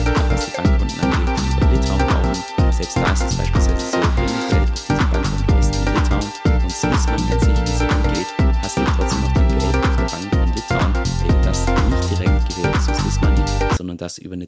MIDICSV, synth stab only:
0, 0, Header, 1, 2, 480
1, 0, Start_track
1, 0, Key_signature, -2, "minor"
1, 0, Tempo, 483871
1, 643, Time_signature, 4, 2, 24, 8
1, 13657, End_track
2, 0, Start_track
2, 0, Title_t, "Synth stab"
2, 0, Program_c, 0, 62
2, 59, Note_on_c, 0, 62, 88
2, 59, Note_on_c, 0, 69, 77
2, 59, Note_on_c, 0, 70, 82
2, 59, Note_on_c, 0, 79, 100
2, 266, Note_off_c, 0, 62, 0
2, 266, Note_off_c, 0, 69, 0
2, 266, Note_off_c, 0, 70, 0
2, 266, Note_off_c, 0, 79, 0
2, 299, Note_on_c, 0, 62, 78
2, 299, Note_on_c, 0, 69, 67
2, 299, Note_on_c, 0, 70, 69
2, 299, Note_on_c, 0, 77, 81
2, 441, Note_off_c, 0, 62, 0
2, 441, Note_off_c, 0, 69, 0
2, 441, Note_off_c, 0, 70, 0
2, 441, Note_off_c, 0, 77, 0
2, 642, Note_on_c, 0, 60, 96
2, 642, Note_on_c, 0, 67, 89
2, 642, Note_on_c, 0, 70, 88
2, 642, Note_on_c, 0, 76, 101
2, 752, Note_off_c, 0, 60, 0
2, 752, Note_off_c, 0, 67, 0
2, 752, Note_off_c, 0, 70, 0
2, 752, Note_off_c, 0, 76, 0
2, 1020, Note_on_c, 0, 60, 95
2, 1020, Note_on_c, 0, 67, 88
2, 1020, Note_on_c, 0, 70, 90
2, 1020, Note_on_c, 0, 79, 106
2, 1102, Note_off_c, 0, 60, 0
2, 1102, Note_off_c, 0, 67, 0
2, 1102, Note_off_c, 0, 70, 0
2, 1102, Note_off_c, 0, 79, 0
2, 1260, Note_on_c, 0, 60, 84
2, 1260, Note_on_c, 0, 67, 75
2, 1260, Note_on_c, 0, 70, 79
2, 1260, Note_on_c, 0, 79, 94
2, 1342, Note_off_c, 0, 60, 0
2, 1342, Note_off_c, 0, 67, 0
2, 1342, Note_off_c, 0, 70, 0
2, 1342, Note_off_c, 0, 79, 0
2, 1602, Note_on_c, 0, 76, 84
2, 1603, Note_on_c, 0, 60, 73
2, 1603, Note_on_c, 0, 67, 70
2, 1603, Note_on_c, 0, 70, 72
2, 1947, Note_off_c, 0, 60, 0
2, 1947, Note_off_c, 0, 67, 0
2, 1947, Note_off_c, 0, 70, 0
2, 1947, Note_off_c, 0, 76, 0
2, 1980, Note_on_c, 0, 60, 87
2, 1980, Note_on_c, 0, 67, 80
2, 1980, Note_on_c, 0, 70, 82
2, 1980, Note_on_c, 0, 79, 101
2, 2187, Note_off_c, 0, 60, 0
2, 2187, Note_off_c, 0, 67, 0
2, 2187, Note_off_c, 0, 70, 0
2, 2187, Note_off_c, 0, 79, 0
2, 2219, Note_on_c, 0, 60, 79
2, 2219, Note_on_c, 0, 67, 67
2, 2219, Note_on_c, 0, 70, 73
2, 2219, Note_on_c, 0, 76, 85
2, 2310, Note_off_c, 0, 60, 0
2, 2310, Note_off_c, 0, 67, 0
2, 2310, Note_off_c, 0, 70, 0
2, 2310, Note_off_c, 0, 76, 0
2, 2563, Note_on_c, 0, 60, 96
2, 2563, Note_on_c, 0, 65, 93
2, 2563, Note_on_c, 0, 70, 90
2, 2563, Note_on_c, 0, 75, 106
2, 2673, Note_off_c, 0, 60, 0
2, 2673, Note_off_c, 0, 65, 0
2, 2673, Note_off_c, 0, 70, 0
2, 2673, Note_off_c, 0, 75, 0
2, 2940, Note_on_c, 0, 60, 97
2, 2940, Note_on_c, 0, 65, 87
2, 2940, Note_on_c, 0, 70, 89
2, 2940, Note_on_c, 0, 77, 108
2, 3022, Note_off_c, 0, 60, 0
2, 3022, Note_off_c, 0, 65, 0
2, 3022, Note_off_c, 0, 70, 0
2, 3022, Note_off_c, 0, 77, 0
2, 3179, Note_on_c, 0, 77, 91
2, 3180, Note_on_c, 0, 60, 83
2, 3180, Note_on_c, 0, 65, 78
2, 3180, Note_on_c, 0, 70, 75
2, 3262, Note_off_c, 0, 60, 0
2, 3262, Note_off_c, 0, 65, 0
2, 3262, Note_off_c, 0, 70, 0
2, 3262, Note_off_c, 0, 77, 0
2, 3523, Note_on_c, 0, 60, 76
2, 3523, Note_on_c, 0, 65, 73
2, 3523, Note_on_c, 0, 70, 68
2, 3523, Note_on_c, 0, 75, 83
2, 3867, Note_off_c, 0, 60, 0
2, 3867, Note_off_c, 0, 65, 0
2, 3867, Note_off_c, 0, 70, 0
2, 3867, Note_off_c, 0, 75, 0
2, 3899, Note_on_c, 0, 60, 96
2, 3899, Note_on_c, 0, 65, 90
2, 3899, Note_on_c, 0, 70, 86
2, 3899, Note_on_c, 0, 75, 105
2, 3982, Note_off_c, 0, 60, 0
2, 3982, Note_off_c, 0, 65, 0
2, 3982, Note_off_c, 0, 70, 0
2, 3982, Note_off_c, 0, 75, 0
2, 4140, Note_on_c, 0, 60, 91
2, 4140, Note_on_c, 0, 65, 81
2, 4140, Note_on_c, 0, 70, 78
2, 4140, Note_on_c, 0, 77, 101
2, 4458, Note_off_c, 0, 60, 0
2, 4458, Note_off_c, 0, 65, 0
2, 4458, Note_off_c, 0, 70, 0
2, 4458, Note_off_c, 0, 77, 0
2, 4482, Note_on_c, 0, 62, 90
2, 4482, Note_on_c, 0, 67, 85
2, 4482, Note_on_c, 0, 70, 92
2, 4482, Note_on_c, 0, 77, 103
2, 4592, Note_off_c, 0, 62, 0
2, 4592, Note_off_c, 0, 67, 0
2, 4592, Note_off_c, 0, 70, 0
2, 4592, Note_off_c, 0, 77, 0
2, 4859, Note_on_c, 0, 62, 95
2, 4859, Note_on_c, 0, 79, 106
2, 4860, Note_on_c, 0, 67, 89
2, 4860, Note_on_c, 0, 70, 88
2, 4942, Note_off_c, 0, 62, 0
2, 4942, Note_off_c, 0, 67, 0
2, 4942, Note_off_c, 0, 70, 0
2, 4942, Note_off_c, 0, 79, 0
2, 5099, Note_on_c, 0, 62, 86
2, 5100, Note_on_c, 0, 67, 76
2, 5100, Note_on_c, 0, 70, 77
2, 5100, Note_on_c, 0, 79, 94
2, 5182, Note_off_c, 0, 62, 0
2, 5182, Note_off_c, 0, 67, 0
2, 5182, Note_off_c, 0, 70, 0
2, 5182, Note_off_c, 0, 79, 0
2, 5442, Note_on_c, 0, 62, 73
2, 5442, Note_on_c, 0, 67, 70
2, 5442, Note_on_c, 0, 77, 84
2, 5443, Note_on_c, 0, 70, 69
2, 5786, Note_off_c, 0, 62, 0
2, 5787, Note_off_c, 0, 67, 0
2, 5787, Note_off_c, 0, 70, 0
2, 5787, Note_off_c, 0, 77, 0
2, 5819, Note_on_c, 0, 62, 88
2, 5819, Note_on_c, 0, 79, 102
2, 5820, Note_on_c, 0, 67, 79
2, 5820, Note_on_c, 0, 70, 79
2, 6026, Note_off_c, 0, 79, 0
2, 6027, Note_off_c, 0, 62, 0
2, 6027, Note_off_c, 0, 67, 0
2, 6027, Note_off_c, 0, 70, 0
2, 6059, Note_on_c, 0, 67, 72
2, 6059, Note_on_c, 0, 70, 68
2, 6059, Note_on_c, 0, 77, 81
2, 6060, Note_on_c, 0, 62, 78
2, 6150, Note_off_c, 0, 62, 0
2, 6150, Note_off_c, 0, 67, 0
2, 6150, Note_off_c, 0, 70, 0
2, 6150, Note_off_c, 0, 77, 0
2, 6402, Note_on_c, 0, 62, 96
2, 6402, Note_on_c, 0, 69, 84
2, 6402, Note_on_c, 0, 70, 85
2, 6402, Note_on_c, 0, 77, 109
2, 6512, Note_off_c, 0, 62, 0
2, 6512, Note_off_c, 0, 69, 0
2, 6512, Note_off_c, 0, 70, 0
2, 6512, Note_off_c, 0, 77, 0
2, 6780, Note_on_c, 0, 62, 97
2, 6780, Note_on_c, 0, 69, 92
2, 6780, Note_on_c, 0, 70, 86
2, 6780, Note_on_c, 0, 79, 108
2, 6862, Note_off_c, 0, 62, 0
2, 6862, Note_off_c, 0, 69, 0
2, 6862, Note_off_c, 0, 70, 0
2, 6862, Note_off_c, 0, 79, 0
2, 7019, Note_on_c, 0, 62, 84
2, 7019, Note_on_c, 0, 69, 78
2, 7020, Note_on_c, 0, 70, 76
2, 7020, Note_on_c, 0, 79, 90
2, 7102, Note_off_c, 0, 62, 0
2, 7102, Note_off_c, 0, 69, 0
2, 7102, Note_off_c, 0, 70, 0
2, 7102, Note_off_c, 0, 79, 0
2, 7362, Note_on_c, 0, 69, 68
2, 7362, Note_on_c, 0, 70, 70
2, 7363, Note_on_c, 0, 62, 71
2, 7363, Note_on_c, 0, 77, 84
2, 7707, Note_off_c, 0, 62, 0
2, 7707, Note_off_c, 0, 69, 0
2, 7707, Note_off_c, 0, 70, 0
2, 7707, Note_off_c, 0, 77, 0
2, 7739, Note_on_c, 0, 62, 87
2, 7739, Note_on_c, 0, 69, 84
2, 7739, Note_on_c, 0, 70, 77
2, 7739, Note_on_c, 0, 79, 101
2, 7947, Note_off_c, 0, 62, 0
2, 7947, Note_off_c, 0, 69, 0
2, 7947, Note_off_c, 0, 70, 0
2, 7947, Note_off_c, 0, 79, 0
2, 7979, Note_on_c, 0, 62, 76
2, 7979, Note_on_c, 0, 69, 68
2, 7979, Note_on_c, 0, 70, 68
2, 7979, Note_on_c, 0, 77, 85
2, 8121, Note_off_c, 0, 62, 0
2, 8121, Note_off_c, 0, 69, 0
2, 8121, Note_off_c, 0, 70, 0
2, 8121, Note_off_c, 0, 77, 0
2, 8322, Note_on_c, 0, 60, 100
2, 8322, Note_on_c, 0, 70, 88
2, 8322, Note_on_c, 0, 76, 108
2, 8323, Note_on_c, 0, 67, 91
2, 8432, Note_off_c, 0, 60, 0
2, 8432, Note_off_c, 0, 70, 0
2, 8432, Note_off_c, 0, 76, 0
2, 8433, Note_off_c, 0, 67, 0
2, 8699, Note_on_c, 0, 60, 95
2, 8699, Note_on_c, 0, 70, 88
2, 8699, Note_on_c, 0, 79, 105
2, 8700, Note_on_c, 0, 67, 91
2, 8782, Note_off_c, 0, 60, 0
2, 8782, Note_off_c, 0, 67, 0
2, 8782, Note_off_c, 0, 70, 0
2, 8782, Note_off_c, 0, 79, 0
2, 8939, Note_on_c, 0, 60, 86
2, 8939, Note_on_c, 0, 67, 78
2, 8939, Note_on_c, 0, 70, 76
2, 8939, Note_on_c, 0, 79, 89
2, 9022, Note_off_c, 0, 60, 0
2, 9022, Note_off_c, 0, 67, 0
2, 9022, Note_off_c, 0, 70, 0
2, 9022, Note_off_c, 0, 79, 0
2, 9282, Note_on_c, 0, 60, 77
2, 9282, Note_on_c, 0, 67, 70
2, 9282, Note_on_c, 0, 70, 72
2, 9282, Note_on_c, 0, 76, 85
2, 9626, Note_off_c, 0, 60, 0
2, 9626, Note_off_c, 0, 67, 0
2, 9626, Note_off_c, 0, 70, 0
2, 9626, Note_off_c, 0, 76, 0
2, 9659, Note_on_c, 0, 79, 97
2, 9660, Note_on_c, 0, 60, 89
2, 9660, Note_on_c, 0, 67, 82
2, 9660, Note_on_c, 0, 70, 82
2, 9867, Note_off_c, 0, 60, 0
2, 9867, Note_off_c, 0, 67, 0
2, 9867, Note_off_c, 0, 70, 0
2, 9867, Note_off_c, 0, 79, 0
2, 9900, Note_on_c, 0, 60, 76
2, 9900, Note_on_c, 0, 67, 70
2, 9900, Note_on_c, 0, 70, 69
2, 9900, Note_on_c, 0, 76, 84
2, 9990, Note_off_c, 0, 60, 0
2, 9990, Note_off_c, 0, 67, 0
2, 9990, Note_off_c, 0, 70, 0
2, 9990, Note_off_c, 0, 76, 0
2, 10242, Note_on_c, 0, 60, 95
2, 10242, Note_on_c, 0, 65, 90
2, 10242, Note_on_c, 0, 70, 84
2, 10242, Note_on_c, 0, 75, 107
2, 10352, Note_off_c, 0, 60, 0
2, 10352, Note_off_c, 0, 70, 0
2, 10352, Note_off_c, 0, 75, 0
2, 10353, Note_off_c, 0, 65, 0
2, 10620, Note_on_c, 0, 60, 92
2, 10620, Note_on_c, 0, 65, 92
2, 10620, Note_on_c, 0, 70, 85
2, 10620, Note_on_c, 0, 77, 111
2, 10702, Note_off_c, 0, 60, 0
2, 10702, Note_off_c, 0, 65, 0
2, 10702, Note_off_c, 0, 70, 0
2, 10702, Note_off_c, 0, 77, 0
2, 10860, Note_on_c, 0, 60, 85
2, 10860, Note_on_c, 0, 65, 81
2, 10860, Note_on_c, 0, 70, 78
2, 10860, Note_on_c, 0, 77, 94
2, 10942, Note_off_c, 0, 60, 0
2, 10942, Note_off_c, 0, 65, 0
2, 10942, Note_off_c, 0, 77, 0
2, 10943, Note_off_c, 0, 70, 0
2, 11203, Note_on_c, 0, 60, 75
2, 11203, Note_on_c, 0, 65, 69
2, 11203, Note_on_c, 0, 70, 68
2, 11203, Note_on_c, 0, 75, 85
2, 11547, Note_off_c, 0, 60, 0
2, 11547, Note_off_c, 0, 65, 0
2, 11547, Note_off_c, 0, 70, 0
2, 11547, Note_off_c, 0, 75, 0
2, 11580, Note_on_c, 0, 60, 87
2, 11580, Note_on_c, 0, 65, 77
2, 11580, Note_on_c, 0, 70, 81
2, 11580, Note_on_c, 0, 77, 95
2, 11787, Note_off_c, 0, 60, 0
2, 11787, Note_off_c, 0, 65, 0
2, 11787, Note_off_c, 0, 70, 0
2, 11787, Note_off_c, 0, 77, 0
2, 11820, Note_on_c, 0, 60, 74
2, 11820, Note_on_c, 0, 65, 69
2, 11820, Note_on_c, 0, 70, 66
2, 11820, Note_on_c, 0, 75, 78
2, 11961, Note_off_c, 0, 60, 0
2, 11962, Note_off_c, 0, 65, 0
2, 11962, Note_off_c, 0, 70, 0
2, 11962, Note_off_c, 0, 75, 0
2, 12163, Note_on_c, 0, 62, 94
2, 12163, Note_on_c, 0, 67, 87
2, 12163, Note_on_c, 0, 70, 90
2, 12163, Note_on_c, 0, 77, 107
2, 12273, Note_off_c, 0, 62, 0
2, 12273, Note_off_c, 0, 67, 0
2, 12273, Note_off_c, 0, 70, 0
2, 12273, Note_off_c, 0, 77, 0
2, 12539, Note_on_c, 0, 62, 97
2, 12539, Note_on_c, 0, 67, 90
2, 12540, Note_on_c, 0, 70, 94
2, 12540, Note_on_c, 0, 79, 106
2, 12622, Note_off_c, 0, 62, 0
2, 12622, Note_off_c, 0, 67, 0
2, 12622, Note_off_c, 0, 70, 0
2, 12622, Note_off_c, 0, 79, 0
2, 12779, Note_on_c, 0, 79, 93
2, 12780, Note_on_c, 0, 62, 87
2, 12780, Note_on_c, 0, 67, 74
2, 12780, Note_on_c, 0, 70, 76
2, 12862, Note_off_c, 0, 62, 0
2, 12862, Note_off_c, 0, 67, 0
2, 12862, Note_off_c, 0, 70, 0
2, 12862, Note_off_c, 0, 79, 0
2, 13122, Note_on_c, 0, 62, 74
2, 13122, Note_on_c, 0, 67, 69
2, 13122, Note_on_c, 0, 70, 69
2, 13122, Note_on_c, 0, 77, 82
2, 13467, Note_off_c, 0, 62, 0
2, 13467, Note_off_c, 0, 67, 0
2, 13467, Note_off_c, 0, 70, 0
2, 13467, Note_off_c, 0, 77, 0
2, 13499, Note_on_c, 0, 62, 91
2, 13499, Note_on_c, 0, 67, 81
2, 13499, Note_on_c, 0, 70, 82
2, 13499, Note_on_c, 0, 79, 99
2, 13657, Note_off_c, 0, 62, 0
2, 13657, Note_off_c, 0, 67, 0
2, 13657, Note_off_c, 0, 70, 0
2, 13657, Note_off_c, 0, 79, 0
2, 13657, End_track
0, 0, End_of_file